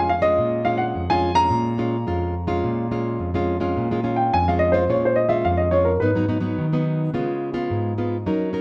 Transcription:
0.00 0.36 F2 medium
0.00 0.12 G#5 medium
0.09 0.25 F5 medium
0.22 0.61 G#3 medium
0.22 0.61 C#4 medium
0.22 0.62 F4 medium
0.22 0.63 D#5 loud
0.38 0.92 A#2 medium
0.65 1.04 G#3 medium
0.65 1.04 C#4 medium
0.65 1.04 F4 medium
0.65 0.81 F5 medium
0.78 1.09 F#5 medium
0.95 1.49 F2 medium
1.10 1.33 G#3 medium
1.10 1.33 C#4 medium
1.10 1.34 F4 medium
1.10 1.39 G#5 medium
1.35 1.74 G#3 medium
1.35 1.74 C#4 medium
1.35 1.74 F4 medium
1.35 3.15 A#5 loud
1.50 2.04 A#2 medium
1.78 1.95 G#3 soft
1.78 1.96 C#4 medium
1.78 1.96 F4 medium
2.07 2.61 F2 medium
2.07 2.34 G#3 soft
2.07 2.34 C#4 soft
2.07 2.34 F4 medium
2.47 2.86 G#3 medium
2.47 2.87 C#4 medium
2.47 2.87 F4 medium
2.64 3.17 A#2 medium
2.91 3.29 G#3 medium
2.91 3.29 C#4 medium
2.91 3.30 F4 medium
3.19 3.73 F2 medium
3.34 3.58 G#3 medium
3.34 3.58 C#4 medium
3.34 3.58 F4 medium
3.60 3.90 G#3 medium
3.60 3.91 C#4 medium
3.60 3.91 F4 medium
3.77 4.30 A#2 medium
3.91 4.01 G#3 medium
3.91 4.01 C#4 medium
3.91 4.01 F4 medium
4.03 4.42 G#3 medium
4.03 4.42 C#4 medium
4.03 4.42 F4 medium
4.16 4.31 G5 medium
4.33 4.87 F2 medium
4.33 4.47 G#5 medium
4.48 4.71 G#3 medium
4.48 4.71 C#4 medium
4.48 4.72 F4 medium
4.48 4.61 F5 medium
4.59 4.74 D#5 medium
4.72 4.84 G#3 medium
4.72 4.84 C#4 medium
4.72 4.84 F4 medium
4.72 4.87 C5 medium
4.89 5.43 A#2 medium
4.89 5.27 G#3 medium
4.89 5.27 C#4 soft
4.89 5.27 F4 medium
4.89 5.03 C#5 medium
5.05 5.18 C5 medium
5.16 5.30 D#5 medium
5.29 5.68 G#3 medium
5.29 5.68 C#4 medium
5.29 5.68 F4 medium
5.29 5.44 E5 medium
5.45 5.99 F2 medium
5.45 5.59 F5 medium
5.57 5.72 D#5 medium
5.71 5.91 G#3 soft
5.71 5.91 C#4 medium
5.71 5.91 F4 medium
5.71 5.86 C#5 medium
5.85 6.00 A#4 medium
6.00 6.55 G#2 medium
6.00 6.10 F#3 medium
6.00 6.10 B3 medium
6.00 6.10 D#4 medium
6.00 7.65 B4 medium
6.15 6.25 F#3 medium
6.15 6.25 B3 medium
6.15 6.26 D#4 medium
6.28 6.39 F#3 medium
6.28 6.39 B3 soft
6.28 6.39 D#4 medium
6.40 6.66 F#3 medium
6.40 6.66 B3 medium
6.40 6.66 D#4 medium
6.58 7.11 D#3 medium
6.73 7.10 F#3 medium
6.73 7.10 B3 medium
6.73 7.10 D#4 medium
7.14 7.67 C#3 medium
7.14 7.52 G#3 soft
7.14 7.51 B3 medium
7.14 7.52 F4 medium
7.53 7.92 G#3 medium
7.53 7.93 B3 medium
7.53 7.93 F4 medium
7.70 8.24 G#2 medium
7.98 8.16 G#3 medium
7.98 8.16 B3 medium
7.98 8.16 F4 medium
8.26 8.61 F#3 medium
8.26 8.50 C#4 medium
8.26 8.50 D#4 medium
8.26 8.50 A#4 medium
8.53 8.61 C#4 soft
8.53 8.61 D#4 medium
8.53 8.61 A#4 medium

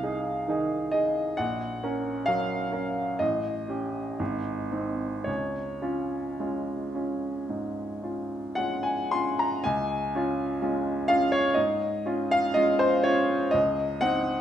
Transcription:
0.00 1.41 C2 medium
0.00 0.44 D#4 medium
0.00 0.44 G#4 medium
0.00 0.92 F5 medium
0.48 0.89 D#3 medium
0.48 0.90 D#4 medium
0.48 0.90 G#4 medium
0.91 1.35 D#4 medium
0.91 1.35 G#4 medium
0.91 1.38 D#5 medium
1.37 1.82 A#1 medium
1.37 2.27 F#5 medium
1.83 2.24 C#4 medium
1.83 2.24 A#4 medium
2.26 2.69 F#3 medium
2.26 2.69 C#4 soft
2.26 2.69 A#4 medium
2.26 3.19 F5 medium
2.72 3.15 C#4 medium
2.72 3.16 A#4 medium
3.19 3.67 A1 medium
3.19 5.27 D#5 medium
3.68 4.15 C#4 soft
3.68 4.16 G4 medium
4.19 4.71 G#1 medium
4.72 5.23 C4 soft
4.72 5.23 D#4 medium
5.24 5.81 C#2 medium
5.24 9.10 C#5 medium
5.82 6.35 C#4 medium
5.82 6.35 F4 medium
6.40 6.92 G#3 soft
6.40 6.92 C#4 soft
6.40 6.92 F4 soft
6.95 7.45 C#4 soft
6.95 7.46 F4 soft
7.49 8.01 G#2 soft
8.03 8.52 C#4 soft
8.03 8.53 F4 soft
8.55 9.08 G#3 medium
8.55 9.08 C#4 soft
8.55 9.08 F4 soft
8.55 8.83 F#5 medium
8.83 9.11 G#5 medium
9.11 9.61 C#4 soft
9.11 9.62 F4 soft
9.11 9.39 C6 medium
9.39 9.65 A#5 medium
9.64 10.13 C#2 medium
9.64 11.08 G#5 medium
10.15 10.58 C#4 medium
10.15 10.59 F4 medium
10.62 11.05 G#3 medium
10.62 11.05 C#4 medium
10.62 11.05 F4 medium
11.08 11.52 C#4 medium
11.08 11.52 F4 medium
11.08 11.32 F5 loud
11.32 11.56 C#5 loud
11.54 12.04 G#2 medium
11.54 12.30 D#5 medium
12.06 12.52 C#4 medium
12.06 12.52 F4 medium
12.31 12.56 F5 loud
12.54 13.01 G#3 medium
12.54 13.01 C#4 medium
12.54 13.01 F4 medium
12.54 12.79 D#5 loud
12.79 13.04 C5 loud
13.03 13.49 C#4 medium
13.03 13.49 F4 medium
13.03 13.52 C#5 medium
13.51 14.00 C#2 medium
13.51 14.00 D#5 medium
14.01 14.40 C4 medium
14.01 14.40 D#4 medium
14.01 14.40 F#5 loud

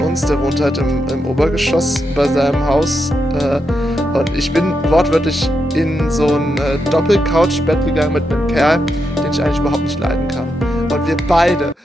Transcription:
0.00 2.50 F1 medium
0.00 0.15 C4 medium
0.23 0.64 D4 loud
0.23 kick loud
0.51 closed hi-hat medium
0.80 1.22 C4 medium
0.80 kick loud
1.09 closed hi-hat medium
1.38 1.59 G#3 medium
1.38 kick loud
1.67 2.08 C4 medium
1.67 closed hi-hat medium
1.96 finger snap medium
1.96 kick loud
2.25 2.45 C4 medium
2.25 closed hi-hat medium
2.53 11.72 F1 loud
2.53 2.95 D4 medium
2.53 kick loud
2.82 closed hi-hat medium
3.11 3.52 C4 medium
3.11 kick loud
3.40 closed hi-hat medium
3.68 3.89 A#3 medium
3.68 kick loud
3.98 4.39 D4 medium
3.98 closed hi-hat medium
4.27 finger snap medium
4.27 kick loud
4.55 4.76 D4 medium
4.55 closed hi-hat medium
4.84 5.25 D4 loud
4.84 kick loud
5.13 closed hi-hat medium
5.42 5.83 C4 medium
5.42 kick loud
5.71 closed hi-hat medium
5.99 6.20 A#3 medium
5.99 kick loud
6.28 6.70 D4 medium
6.28 closed hi-hat medium
6.57 finger snap medium
6.57 kick loud
6.86 7.07 D4 medium
6.86 closed hi-hat medium
7.15 7.56 D4 loud
7.15 kick loud
7.44 closed hi-hat medium
7.73 8.14 C4 medium
7.73 kick loud
8.02 closed hi-hat medium
8.30 8.51 A#3 medium
8.30 kick loud
8.59 9.01 D4 medium
8.59 closed hi-hat medium
8.88 finger snap medium
8.88 kick loud
9.17 9.37 D4 medium
9.17 closed hi-hat medium
9.46 9.87 D4 loud
9.46 kick loud
9.74 closed hi-hat medium
10.04 10.45 C4 medium
10.04 kick loud
10.32 closed hi-hat medium
10.61 10.82 A#3 loud
10.61 kick loud
10.90 11.31 D4 medium
10.90 closed hi-hat medium
11.19 finger snap medium
11.19 kick loud
11.48 11.68 D4 medium
11.48 closed hi-hat medium

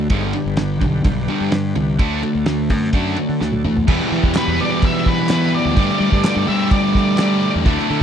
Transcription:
0.10 0.32 G1 medium
0.10 0.33 G2 medium
0.10 0.33 D3 medium
0.10 0.34 G3 loud
0.10 0.27 G#3 medium
0.10 0.27 D#4 medium
0.10 0.26 C5 medium
0.10 kick loud
0.10 ride loud
0.25 1.97 G3 medium
0.25 1.97 D4 medium
0.25 1.98 B4 medium
0.33 0.56 G2 medium
0.33 0.56 D3 medium
0.33 ride medium
0.46 0.81 G1 medium
0.57 0.79 G2 medium
0.57 0.79 D3 medium
0.57 snare loud
0.57 ride medium
0.81 1.03 B1 medium
0.81 1.03 G2 medium
0.81 1.03 D3 medium
0.81 kick medium
0.81 ride medium
1.04 1.27 B1 loud
1.04 1.27 G2 medium
1.04 1.27 D3 medium
1.04 kick loud
1.04 ride medium
1.28 1.51 G2 medium
1.28 1.52 D3 medium
1.28 1.52 G3 loud
1.28 ride medium
1.41 1.73 G2 medium
1.52 1.74 G2 medium
1.52 1.74 D3 medium
1.52 snare loud
1.52 ride medium
1.75 1.98 C2 loud
1.75 1.97 G2 medium
1.75 1.97 D3 medium
1.75 ride medium
1.97 2.21 D2 medium
1.97 2.22 D3 medium
1.97 3.86 F#3 medium
1.97 2.22 A3 medium
1.97 3.86 D4 medium
1.97 2.23 D4 loud
1.97 3.86 A4 medium
1.97 kick loud
1.97 ride medium
2.23 2.45 D3 medium
2.23 2.45 A3 medium
2.23 ride medium
2.35 2.70 D2 medium
2.46 2.68 D3 medium
2.46 2.68 A3 medium
2.46 snare loud
2.46 ride medium
2.70 2.92 F#2 medium
2.70 2.92 D3 medium
2.70 2.92 A3 medium
2.70 kick medium
2.70 ride medium
2.93 3.16 F#2 loud
2.93 3.16 D3 medium
2.93 3.17 A3 medium
2.93 3.17 D4 loud
2.93 kick loud
2.93 ride medium
3.17 3.39 D3 medium
3.17 3.39 A3 medium
3.17 ride medium
3.29 3.40 D3 medium
3.41 3.63 D2 medium
3.41 3.63 D3 medium
3.41 3.63 A3 medium
3.41 snare medium
3.52 high tom medium
3.64 3.87 E2 medium
3.64 3.86 D3 medium
3.64 3.86 A3 medium
3.64 mid tom medium
3.77 floor tom medium
3.87 4.57 E2 medium
3.87 3.99 E2 loud
3.87 4.58 B2 medium
3.87 4.58 E3 medium
3.87 5.76 G3 medium
3.87 4.59 G3 medium
3.87 4.58 B3 loud
3.87 5.76 E4 medium
3.87 5.77 E4 loud
3.87 5.76 B4 medium
3.87 kick loud
3.87 crash loud
3.87 crash medium
3.91 4.58 G4 loud
4.00 snare soft
4.12 4.23 E3 loud
4.23 4.35 E2 medium
4.23 kick medium
4.35 4.61 B4 medium
4.35 snare loud
4.35 clap loud
4.35 crash medium
4.48 4.59 E2 loud
4.58 5.28 E2 medium
4.58 5.29 B2 medium
4.58 5.50 E3 medium
4.58 5.29 E3 medium
4.58 5.29 G3 medium
4.58 5.29 B3 medium
4.58 5.28 G4 medium
4.58 4.84 D5 loud
4.82 5.08 E5 loud
4.82 kick loud
4.82 crash medium
5.06 5.29 B4 loud
5.06 kick loud
5.29 5.75 E2 medium
5.29 5.76 B2 medium
5.29 5.76 E3 medium
5.29 5.75 G3 medium
5.29 5.77 B3 medium
5.29 5.55 B4 loud
5.29 snare loud
5.29 clap loud
5.29 crash medium
5.33 5.77 G4 medium
5.55 6.21 D5 loud
5.65 5.76 D2 medium
5.75 6.46 G2 medium
5.75 5.88 G2 loud
5.75 6.46 D3 medium
5.75 6.46 G3 loud
5.75 7.64 A3 medium
5.75 6.49 A3 loud
5.75 6.48 D4 loud
5.75 7.64 G4 medium
5.75 7.64 D5 medium
5.75 kick loud
5.75 crash medium
5.80 6.46 G4 loud
5.90 snare soft
6.00 6.11 G3 medium
6.12 6.23 G2 medium
6.12 kick medium
6.24 6.48 D5 medium
6.24 snare loud
6.24 clap loud
6.24 crash medium
6.36 6.47 G2 loud
6.47 7.17 G2 medium
6.47 7.18 D3 medium
6.47 7.39 G3 medium
6.47 7.17 G3 medium
6.47 7.19 A3 medium
6.47 7.18 D4 medium
6.47 7.17 G4 medium
6.47 6.70 E5 loud
6.71 7.16 D5 loud
6.71 kick loud
6.71 crash medium
6.95 kick medium
6.95 snare soft
7.18 7.64 G2 medium
7.18 7.64 D3 medium
7.18 7.64 G3 medium
7.18 7.66 A3 medium
7.18 7.65 D4 medium
7.18 7.52 D5 medium
7.18 snare loud
7.18 clap loud
7.18 crash medium
7.22 7.66 G4 loud
7.55 7.65 E2 medium
7.65 7.77 D2 loud
7.65 8.02 D3 medium
7.65 8.02 A3 medium
7.65 8.02 A3 loud
7.65 8.02 D4 loud
7.65 8.02 E4 medium
7.65 8.02 D5 medium
7.65 kick loud
7.65 crash medium
7.69 8.02 E4 loud
7.79 snare soft
7.90 8.00 D3 loud

